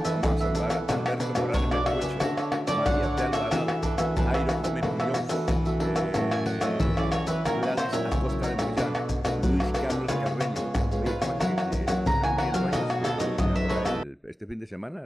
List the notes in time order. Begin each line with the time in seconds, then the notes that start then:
Already playing: E3 B3 D4 A4 A5
0.04 E3 A4 B4 E5, pandeiro, maracas
0.23 B2 E3 B3 D4 A4, pandeiro, tamborim, maracas, surdo
0.40 A4 B4 E5, pandeiro, maracas
0.55 D4 A4 B4 E5, pandeiro, maracas
0.70 A4 B4 E5, pandeiro, tamborim, maracas
0.88 B2 A3 D4 F#4 A4 B4 D5, pandeiro, tamborim, maracas, surdo
1.06 muted cavaquinho stroke, pandeiro, tamborim, maracas
1.20 D4 A4 B4 D5, pandeiro, maracas
1.35 B2 A3 D4 F#4 A4 B4 D5, pandeiro, tamborim, maracas
1.54 F#2 B2 D4 A4 B4 C#5 D5, pandeiro, maracas, surdo
1.71 A3 D4 F#4 A4 B4 D5, pandeiro, tamborim, maracas
1.86 A3 D4 F#4 E5, pandeiro, tamborim
2.01 C#3 A4 B4 D5, pandeiro, maracas
2.20 D3 A3 C#4 F#4 A4 C#5 D5, pandeiro, tamborim, maracas, surdo
2.37 A4 C#5 D5, pandeiro, tamborim, maracas
2.52 A3 C#4 F#4, muted cavaquinho stroke, pandeiro, tamborim
2.67 D3 A4 C#5 D5, pandeiro, maracas
2.86 A2 D3 A3 C#4 F#4 F#5, pandeiro, tamborim, maracas, surdo
3.03 A4 C#5 D5, pandeiro, maracas
3.17 A3 C#4 F#4 A4 C#5 D5, pandeiro, maracas
3.32 A4 C#5 D5 E5, pandeiro, tamborim, maracas
3.51 E3 A3 D4 F#4 A4 B4 E5, pandeiro, tamborim, maracas, surdo
3.68 muted cavaquinho stroke, pandeiro, tamborim, maracas
3.83 D4 A4 B4 E5, pandeiro, maracas, surdo
3.98 E3 A3 D4 F#4 A4 B4 E5, pandeiro, tamborim, maracas
4.17 B2 E3 D4 A4 B4 E5, pandeiro, maracas, surdo
4.34 A4 B4 E5, pandeiro, tamborim, maracas
4.49 A3 D4 F#4, pandeiro, tamborim, maracas
4.63 E3 A4 B4 E5, pandeiro, maracas
4.82 B2 E3 A3 D4 F#4 A4 B4 E5, pandeiro, tamborim, maracas, surdo
5.00 A4 B4 E5, pandeiro, tamborim, maracas
5.14 muted cavaquinho stroke, pandeiro, tamborim, maracas
5.29 E3 A3 D4 F#4 A4 B4 E5, pandeiro, maracas
5.48 B2 E3, pandeiro, tamborim, maracas, surdo
5.65 A3 D4 F#4 A4 B4 E5, pandeiro, maracas
5.80 D4 A4 B4 E5, pandeiro
5.96 A4 B4 E5, pandeiro, tamborim, maracas
6.14 A2 F#3 C#4 E4 F#4 A4 C#5 E5, pandeiro, tamborim, maracas, surdo
6.31 A4 C#5 E5 G#5, pandeiro, tamborim, maracas
6.46 F#5, muted cavaquinho stroke, pandeiro
6.61 A2 F#3 C#4 E4 A4 C#5 D#5 E5, pandeiro, tamborim, maracas
6.80 E3 E5, pandeiro, maracas, surdo
6.97 F#3 C#4 E4 A4 C#5 D5 E5, pandeiro, tamborim, maracas
7.12 F#4 A4 C#5 E5, pandeiro, tamborim, maracas
7.27 E3 A4 B4 C#5 E5, pandeiro, maracas
7.45 A#2 F#3 C#4 E4 F#4 A#4 C#5 E5, pandeiro, tamborim, maracas, surdo
7.63 B4, muted cavaquinho stroke, pandeiro, tamborim, maracas
7.77 F#4 A#4 C5 C#5 E5, pandeiro, tamborim, maracas
7.92 A#2 F#3 C#4 E4 A#4 C#5 E5, pandeiro, maracas
8.12 A#2 C#3, pandeiro, tamborim, maracas, surdo
8.28 F#3 C#4 E4 A#4 C#5 E5, pandeiro, maracas
8.42 F#4 A#4 C#5 E5, pandeiro, maracas
8.58 A#2 A3 D4 F#4 A#4 C#5 E5, pandeiro, tamborim, maracas
8.76 B2 D4 A4 B4 D5, pandeiro, tamborim, maracas, surdo
8.94 A4 B4 D5, pandeiro, tamborim, maracas
9.09 muted cavaquinho stroke, pandeiro, maracas, surdo
9.24 B2 A3 D4 F#4 A4 B4, pandeiro, tamborim, maracas
9.43 F#3, pandeiro, maracas, surdo
9.59 A3 D4 F#4 A4 B4 D5, pandeiro, tamborim, maracas
9.74 D4 A4 B4 D5, pandeiro, tamborim, maracas
9.90 C3 A4 B4 D5, pandeiro, maracas
10.08 C#3 G#3 B3 F4 B4 C#5 F5, pandeiro, tamborim, maracas, surdo
10.26 muted cavaquinho stroke, pandeiro, tamborim, maracas
10.40 F4 B4 C#5 F5, pandeiro, tamborim, maracas
10.55 C#3 G#3 B3 F4 B4 C#5 F5, pandeiro, maracas
10.75 G#2, pandeiro, tamborim, maracas, surdo
10.91 G#3 B3 F4 B4 C#5 F5, pandeiro, maracas
11.06 F4 B4 C#5 F5, pandeiro
11.21 C#3 E3 A#3 C#4 B4 C#5 F5, pandeiro, tamborim, maracas
11.39 F#2 F#3 E4 A#4 C#5 F#5, pandeiro, tamborim, maracas, surdo
11.57 A#4 C#5 F#5, pandeiro, tamborim, maracas
11.71 muted cavaquinho stroke, pandeiro, maracas, surdo
11.87 E3 F#3 A#3 C#4 A#4 C#5 F#5, pandeiro, tamborim, maracas
12.06 C#3 A#5, pandeiro, maracas, surdo
12.22 E3 A#3 C#4 A#4 C#5 F#5 G#5, pandeiro, tamborim, maracas
12.37 E4 A#4 C#5 F#5, pandeiro, tamborim
12.52 F#3 A#4 C#5 F5 F#5, pandeiro, maracas
12.71 B2 F#3 A3 D#4 A4 B4 D#5, pandeiro, tamborim, maracas, surdo
12.89 F#4, muted cavaquinho stroke, pandeiro, tamborim, maracas
13.03 D#4 A4 B4 D#5, pandeiro, tamborim, maracas
13.18 B2 F#3 A3 D#4 A4 B4 C#5 D#5, pandeiro, maracas
13.38 F#2 F#3 D#5, pandeiro, tamborim, maracas, surdo
13.54 F#3 A3 D#4 A4 B4 D#5 E5, pandeiro, maracas
13.69 D#4 A4 B4 C#5 D#5, pandeiro
13.85 B2 G#3 B3 E4 A4 B4 D#5, pandeiro, tamborim, maracas